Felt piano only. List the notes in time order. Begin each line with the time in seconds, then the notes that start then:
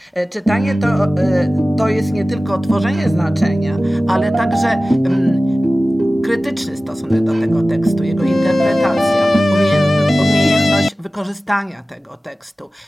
0.46 G2
0.84 D3
1.21 B3
1.58 D4
2.69 G2
3.05 D#3
3.42 G3
3.78 A#3
4.15 D#5
4.34 F5
4.52 G5
4.90 C3
5.26 G3
5.63 E4
5.99 G4
7.10 A2
7.48 E3
7.86 G3
8.22 C4
8.60 E5
8.97 G5
9.34 G2
9.72 D3
10.08 B3
10.45 D4